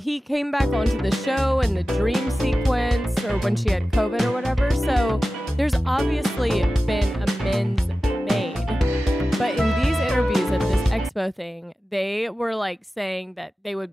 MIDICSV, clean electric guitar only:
0, 0, Header, 1, 3, 480
1, 0, Start_track
1, 0, Key_signature, 0, "major"
1, 0, Tempo, 512821
1, 564, Time_signature, 4, 2, 24, 8
1, 10381, End_track
2, 0, Start_track
2, 0, Title_t, "Clean electric guitar"
2, 0, Program_c, 0, 27
2, 680, Note_on_c, 0, 71, 75
2, 689, Note_on_c, 0, 64, 71
2, 695, Note_on_c, 0, 62, 73
2, 787, Note_off_c, 0, 62, 0
2, 796, Note_off_c, 0, 64, 0
2, 798, Note_on_c, 0, 62, 60
2, 802, Note_off_c, 0, 71, 0
2, 807, Note_on_c, 0, 64, 59
2, 813, Note_on_c, 0, 71, 63
2, 910, Note_off_c, 0, 71, 0
2, 920, Note_off_c, 0, 64, 0
2, 939, Note_off_c, 0, 62, 0
2, 1160, Note_on_c, 0, 71, 71
2, 1167, Note_on_c, 0, 64, 63
2, 1174, Note_on_c, 0, 62, 50
2, 1270, Note_off_c, 0, 62, 0
2, 1277, Note_off_c, 0, 64, 0
2, 1280, Note_off_c, 0, 71, 0
2, 1761, Note_on_c, 0, 62, 74
2, 1769, Note_on_c, 0, 64, 86
2, 1776, Note_on_c, 0, 71, 76
2, 1871, Note_off_c, 0, 71, 0
2, 1881, Note_off_c, 0, 64, 0
2, 1939, Note_off_c, 0, 62, 0
2, 1999, Note_on_c, 0, 62, 87
2, 2007, Note_on_c, 0, 64, 81
2, 2014, Note_on_c, 0, 71, 93
2, 2111, Note_off_c, 0, 71, 0
2, 2122, Note_off_c, 0, 64, 0
2, 2178, Note_off_c, 0, 62, 0
2, 2359, Note_on_c, 0, 72, 60
2, 2368, Note_on_c, 0, 69, 55
2, 2374, Note_on_c, 0, 62, 46
2, 2474, Note_off_c, 0, 62, 0
2, 2478, Note_off_c, 0, 69, 0
2, 2482, Note_off_c, 0, 72, 0
2, 2601, Note_on_c, 0, 72, 78
2, 2611, Note_on_c, 0, 69, 72
2, 2616, Note_on_c, 0, 62, 56
2, 2713, Note_off_c, 0, 62, 0
2, 2720, Note_off_c, 0, 69, 0
2, 2724, Note_on_c, 0, 62, 63
2, 2727, Note_off_c, 0, 72, 0
2, 2732, Note_on_c, 0, 69, 72
2, 2739, Note_on_c, 0, 72, 82
2, 2835, Note_off_c, 0, 72, 0
2, 2846, Note_off_c, 0, 69, 0
2, 2862, Note_off_c, 0, 62, 0
2, 3081, Note_on_c, 0, 72, 75
2, 3087, Note_on_c, 0, 69, 77
2, 3096, Note_on_c, 0, 62, 65
2, 3192, Note_off_c, 0, 62, 0
2, 3196, Note_off_c, 0, 69, 0
2, 3202, Note_off_c, 0, 72, 0
2, 3678, Note_on_c, 0, 62, 69
2, 3687, Note_on_c, 0, 69, 75
2, 3692, Note_on_c, 0, 72, 88
2, 3792, Note_off_c, 0, 72, 0
2, 3803, Note_off_c, 0, 69, 0
2, 3858, Note_off_c, 0, 62, 0
2, 3919, Note_on_c, 0, 62, 71
2, 3927, Note_on_c, 0, 69, 79
2, 3934, Note_on_c, 0, 72, 88
2, 4031, Note_off_c, 0, 72, 0
2, 4042, Note_off_c, 0, 69, 0
2, 4098, Note_off_c, 0, 62, 0
2, 4282, Note_on_c, 0, 72, 56
2, 4289, Note_on_c, 0, 69, 57
2, 4298, Note_on_c, 0, 62, 41
2, 4393, Note_off_c, 0, 62, 0
2, 4405, Note_off_c, 0, 69, 0
2, 4409, Note_off_c, 0, 72, 0
2, 4520, Note_on_c, 0, 71, 84
2, 4528, Note_on_c, 0, 64, 71
2, 4535, Note_on_c, 0, 62, 68
2, 4632, Note_off_c, 0, 62, 0
2, 4639, Note_off_c, 0, 64, 0
2, 4643, Note_on_c, 0, 62, 62
2, 4647, Note_off_c, 0, 71, 0
2, 4651, Note_on_c, 0, 64, 59
2, 4659, Note_on_c, 0, 71, 77
2, 4755, Note_off_c, 0, 71, 0
2, 4767, Note_off_c, 0, 64, 0
2, 4782, Note_off_c, 0, 62, 0
2, 5001, Note_on_c, 0, 71, 68
2, 5010, Note_on_c, 0, 64, 61
2, 5017, Note_on_c, 0, 62, 58
2, 5114, Note_off_c, 0, 62, 0
2, 5118, Note_off_c, 0, 64, 0
2, 5124, Note_off_c, 0, 71, 0
2, 5601, Note_on_c, 0, 62, 83
2, 5609, Note_on_c, 0, 64, 93
2, 5615, Note_on_c, 0, 71, 77
2, 5713, Note_off_c, 0, 71, 0
2, 5722, Note_off_c, 0, 64, 0
2, 5779, Note_off_c, 0, 62, 0
2, 5840, Note_on_c, 0, 62, 86
2, 5848, Note_on_c, 0, 64, 92
2, 5854, Note_on_c, 0, 71, 97
2, 5950, Note_off_c, 0, 71, 0
2, 5962, Note_off_c, 0, 64, 0
2, 6019, Note_off_c, 0, 62, 0
2, 6201, Note_on_c, 0, 69, 60
2, 6210, Note_on_c, 0, 62, 56
2, 6216, Note_on_c, 0, 60, 44
2, 6312, Note_off_c, 0, 60, 0
2, 6318, Note_off_c, 0, 62, 0
2, 6324, Note_off_c, 0, 69, 0
2, 6441, Note_on_c, 0, 69, 79
2, 6450, Note_on_c, 0, 62, 77
2, 6456, Note_on_c, 0, 60, 63
2, 6549, Note_off_c, 0, 60, 0
2, 6557, Note_off_c, 0, 62, 0
2, 6560, Note_on_c, 0, 60, 71
2, 6563, Note_off_c, 0, 69, 0
2, 6568, Note_on_c, 0, 62, 78
2, 6574, Note_on_c, 0, 69, 69
2, 6670, Note_off_c, 0, 69, 0
2, 6681, Note_off_c, 0, 62, 0
2, 6700, Note_off_c, 0, 60, 0
2, 6921, Note_on_c, 0, 69, 70
2, 6930, Note_on_c, 0, 62, 60
2, 6936, Note_on_c, 0, 60, 50
2, 7030, Note_off_c, 0, 60, 0
2, 7034, Note_off_c, 0, 62, 0
2, 7038, Note_off_c, 0, 69, 0
2, 7522, Note_on_c, 0, 60, 81
2, 7530, Note_on_c, 0, 62, 73
2, 7537, Note_on_c, 0, 69, 89
2, 7631, Note_off_c, 0, 69, 0
2, 7641, Note_off_c, 0, 62, 0
2, 7700, Note_off_c, 0, 60, 0
2, 7758, Note_on_c, 0, 60, 78
2, 7768, Note_on_c, 0, 62, 93
2, 7775, Note_on_c, 0, 69, 88
2, 7869, Note_off_c, 0, 69, 0
2, 7880, Note_off_c, 0, 62, 0
2, 7937, Note_off_c, 0, 60, 0
2, 8121, Note_on_c, 0, 69, 60
2, 8130, Note_on_c, 0, 62, 51
2, 8136, Note_on_c, 0, 60, 55
2, 8231, Note_off_c, 0, 62, 0
2, 8238, Note_off_c, 0, 60, 0
2, 8248, Note_off_c, 0, 69, 0
2, 8360, Note_on_c, 0, 71, 67
2, 8367, Note_on_c, 0, 64, 64
2, 8375, Note_on_c, 0, 62, 66
2, 8469, Note_off_c, 0, 62, 0
2, 8477, Note_off_c, 0, 64, 0
2, 8481, Note_on_c, 0, 62, 61
2, 8483, Note_off_c, 0, 71, 0
2, 8488, Note_on_c, 0, 64, 70
2, 8494, Note_on_c, 0, 71, 66
2, 8592, Note_off_c, 0, 71, 0
2, 8602, Note_off_c, 0, 64, 0
2, 8620, Note_off_c, 0, 62, 0
2, 8839, Note_on_c, 0, 71, 74
2, 8846, Note_on_c, 0, 64, 60
2, 8853, Note_on_c, 0, 62, 51
2, 8952, Note_off_c, 0, 62, 0
2, 8958, Note_off_c, 0, 64, 0
2, 8962, Note_off_c, 0, 71, 0
2, 9440, Note_on_c, 0, 62, 79
2, 9449, Note_on_c, 0, 64, 76
2, 9455, Note_on_c, 0, 71, 83
2, 9553, Note_off_c, 0, 71, 0
2, 9562, Note_off_c, 0, 64, 0
2, 9619, Note_off_c, 0, 62, 0
2, 9680, Note_on_c, 0, 62, 76
2, 9688, Note_on_c, 0, 64, 84
2, 9693, Note_on_c, 0, 71, 88
2, 9792, Note_off_c, 0, 71, 0
2, 9802, Note_off_c, 0, 64, 0
2, 9858, Note_off_c, 0, 62, 0
2, 10043, Note_on_c, 0, 69, 56
2, 10051, Note_on_c, 0, 62, 56
2, 10056, Note_on_c, 0, 60, 47
2, 10152, Note_off_c, 0, 60, 0
2, 10159, Note_off_c, 0, 62, 0
2, 10162, Note_off_c, 0, 69, 0
2, 10280, Note_on_c, 0, 69, 76
2, 10289, Note_on_c, 0, 62, 72
2, 10294, Note_on_c, 0, 60, 66
2, 10381, Note_off_c, 0, 60, 0
2, 10381, Note_off_c, 0, 62, 0
2, 10381, Note_off_c, 0, 69, 0
2, 10381, End_track
3, 0, Start_track
3, 0, Title_t, "Muted clean electric guitar strokes"
3, 562, Note_on_c, 9, 29, 43
3, 655, Note_off_c, 9, 29, 0
3, 921, Note_on_c, 9, 29, 35
3, 1015, Note_off_c, 9, 29, 0
3, 1041, Note_on_c, 9, 29, 47
3, 1134, Note_off_c, 9, 29, 0
3, 1281, Note_on_c, 9, 29, 35
3, 1374, Note_off_c, 9, 29, 0
3, 1405, Note_on_c, 9, 29, 45
3, 1498, Note_off_c, 9, 29, 0
3, 1642, Note_on_c, 9, 29, 44
3, 1736, Note_off_c, 9, 29, 0
3, 1882, Note_on_c, 9, 29, 34
3, 1975, Note_off_c, 9, 29, 0
3, 2123, Note_on_c, 9, 29, 37
3, 2216, Note_off_c, 9, 29, 0
3, 2243, Note_on_c, 9, 29, 41
3, 2336, Note_off_c, 9, 29, 0
3, 2485, Note_on_c, 9, 29, 37
3, 2579, Note_off_c, 9, 29, 0
3, 2846, Note_on_c, 9, 29, 38
3, 2940, Note_off_c, 9, 29, 0
3, 2964, Note_on_c, 9, 29, 38
3, 3058, Note_off_c, 9, 29, 0
3, 3203, Note_on_c, 9, 29, 42
3, 3297, Note_off_c, 9, 29, 0
3, 3325, Note_on_c, 9, 29, 35
3, 3419, Note_off_c, 9, 29, 0
3, 3443, Note_on_c, 9, 29, 33
3, 3537, Note_off_c, 9, 29, 0
3, 3562, Note_on_c, 9, 29, 43
3, 3656, Note_off_c, 9, 29, 0
3, 3803, Note_on_c, 9, 29, 45
3, 3897, Note_off_c, 9, 29, 0
3, 4042, Note_on_c, 9, 29, 43
3, 4136, Note_off_c, 9, 29, 0
3, 4162, Note_on_c, 9, 29, 38
3, 4256, Note_off_c, 9, 29, 0
3, 4404, Note_on_c, 9, 29, 39
3, 4498, Note_off_c, 9, 29, 0
3, 4766, Note_on_c, 9, 29, 43
3, 4860, Note_off_c, 9, 29, 0
3, 4887, Note_on_c, 9, 29, 41
3, 4980, Note_off_c, 9, 29, 0
3, 5125, Note_on_c, 9, 29, 43
3, 5219, Note_off_c, 9, 29, 0
3, 5241, Note_on_c, 9, 29, 33
3, 5335, Note_off_c, 9, 29, 0
3, 5485, Note_on_c, 9, 29, 44
3, 5579, Note_off_c, 9, 29, 0
3, 5724, Note_on_c, 9, 29, 37
3, 5818, Note_off_c, 9, 29, 0
3, 5961, Note_on_c, 9, 29, 45
3, 6055, Note_off_c, 9, 29, 0
3, 6085, Note_on_c, 9, 29, 42
3, 6178, Note_off_c, 9, 29, 0
3, 6324, Note_on_c, 9, 29, 34
3, 6417, Note_off_c, 9, 29, 0
3, 6681, Note_on_c, 9, 29, 36
3, 6775, Note_off_c, 9, 29, 0
3, 6801, Note_on_c, 9, 29, 44
3, 6895, Note_off_c, 9, 29, 0
3, 7041, Note_on_c, 9, 29, 37
3, 7135, Note_off_c, 9, 29, 0
3, 7159, Note_on_c, 9, 29, 43
3, 7252, Note_off_c, 9, 29, 0
3, 7278, Note_on_c, 9, 29, 36
3, 7372, Note_off_c, 9, 29, 0
3, 7403, Note_on_c, 9, 29, 42
3, 7497, Note_off_c, 9, 29, 0
3, 7642, Note_on_c, 9, 29, 39
3, 7736, Note_off_c, 9, 29, 0
3, 7880, Note_on_c, 9, 29, 46
3, 7974, Note_off_c, 9, 29, 0
3, 8001, Note_on_c, 9, 29, 41
3, 8095, Note_off_c, 9, 29, 0
3, 8242, Note_on_c, 9, 29, 45
3, 8335, Note_off_c, 9, 29, 0
3, 8603, Note_on_c, 9, 29, 47
3, 8697, Note_off_c, 9, 29, 0
3, 8721, Note_on_c, 9, 29, 35
3, 8814, Note_off_c, 9, 29, 0
3, 8963, Note_on_c, 9, 29, 43
3, 9056, Note_off_c, 9, 29, 0
3, 9083, Note_on_c, 9, 29, 51
3, 9177, Note_off_c, 9, 29, 0
3, 9322, Note_on_c, 9, 29, 49
3, 9415, Note_off_c, 9, 29, 0
3, 9564, Note_on_c, 9, 29, 39
3, 9658, Note_off_c, 9, 29, 0
3, 9803, Note_on_c, 9, 29, 44
3, 9897, Note_off_c, 9, 29, 0
3, 9923, Note_on_c, 9, 29, 44
3, 10017, Note_off_c, 9, 29, 0
3, 10381, End_track
0, 0, End_of_file